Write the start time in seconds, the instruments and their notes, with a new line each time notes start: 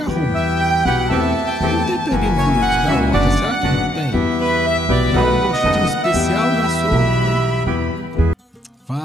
0.07 grand piano E2 E3 G3 B3 G4, upright bass E2, bandoneon B3 E4 G4, violin G5
0.35 bandoneon E5
0.61 bandoneon G5
0.84 grand piano B1 B2 E3 G3 B3 G4, upright bass B1, bandoneon B3 E4 G4 F#5
1.09 grand piano E2 E3 A3 C4 G4, upright bass E2, bandoneon A3 C4 G4 E5, violin A5
1.47 bandoneon G5
1.61 upright bass E2, grand piano E2 E3 A3 C4 G4, bandoneon A3 C4 G4
2.09 upright bass F#1, grand piano F#2 E3 F#3 A#3 C#4, bandoneon A#3 E4 F#4, violin G#5
2.14 grand piano F#4
2.38 bandoneon C#5
2.62 bandoneon F#5
2.87 grand piano C#2 C#3 E3 A#3 C#4 F#4, upright bass C#2, bandoneon A#3 E4 F#4 E5
3.11 upright bass F#1, grand piano F#2 D3 F#3 B3 F#4, bandoneon B3 D4 F#4 D5, violin F#5
3.51 bandoneon F#5
3.63 upright bass F#1, grand piano F#2 D3 F#3 B3 F#4, bandoneon B3 D4 F#4
4.13 grand piano E2 E3 G3 B3 G4, upright bass E2, bandoneon B3 E4 G4, violin E5
4.40 bandoneon B4
4.66 bandoneon E5
4.88 upright bass B1, grand piano B1 B2 E3 G3 B3 G4, bandoneon B3 E4 G4 D5
5.12 grand piano B1 B2 D#3 A3 B3 F#4, upright bass B1, bandoneon B3 D#4 A4, violin F#5
5.16 bandoneon B4
5.53 bandoneon D#5
5.63 grand piano F#1 F#2 D#3 A3 B3 F#4, upright bass F#1, bandoneon B3 D#4 A4
5.91 bandoneon F#5
6.04 bandoneon E5
6.12 upright bass E2, grand piano E2 E3 G3 B3, bandoneon B3 E4 G4, violin G5
6.16 grand piano G4
6.64 violin B5
6.88 grand piano B1 B2 E3 G3 B3 G4, upright bass B1, bandoneon B3 E4 G4
7.66 upright bass E2, grand piano E2 E3 G3 B3 G4, bandoneon B3 E4 G4
8.14 grand piano E2 E3 G#3 B3, bandoneon B3
8.18 upright bass E2, bandoneon E4 G#4, grand piano G#4